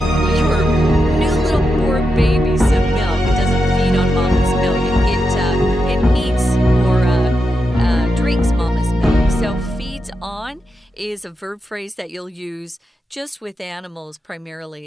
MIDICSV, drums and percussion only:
0, 0, Header, 1, 2, 480
1, 0, Start_track
1, 0, Key_signature, -6, "minor"
1, 0, Tempo, 857143
1, 1462, Time_signature, 4, 2, 24, 8
1, 8285, End_track
2, 0, Start_track
2, 0, Title_t, "Taiko and cinematic ensemble drums"
2, 502, Note_on_c, 9, 41, 76
2, 558, Note_off_c, 9, 41, 0
2, 861, Note_on_c, 9, 41, 79
2, 917, Note_off_c, 9, 41, 0
2, 1220, Note_on_c, 9, 41, 80
2, 1276, Note_off_c, 9, 41, 0
2, 1458, Note_on_c, 9, 41, 109
2, 1514, Note_off_c, 9, 41, 0
2, 1820, Note_on_c, 9, 41, 71
2, 1876, Note_off_c, 9, 41, 0
2, 2421, Note_on_c, 9, 41, 74
2, 2477, Note_off_c, 9, 41, 0
2, 2778, Note_on_c, 9, 41, 79
2, 2834, Note_off_c, 9, 41, 0
2, 3139, Note_on_c, 9, 41, 68
2, 3195, Note_off_c, 9, 41, 0
2, 3377, Note_on_c, 9, 41, 92
2, 3433, Note_off_c, 9, 41, 0
2, 3737, Note_on_c, 9, 41, 68
2, 3793, Note_off_c, 9, 41, 0
2, 4338, Note_on_c, 9, 41, 76
2, 4394, Note_off_c, 9, 41, 0
2, 4697, Note_on_c, 9, 41, 72
2, 4753, Note_off_c, 9, 41, 0
2, 5058, Note_on_c, 9, 41, 87
2, 5114, Note_off_c, 9, 41, 0
2, 8285, End_track
0, 0, End_of_file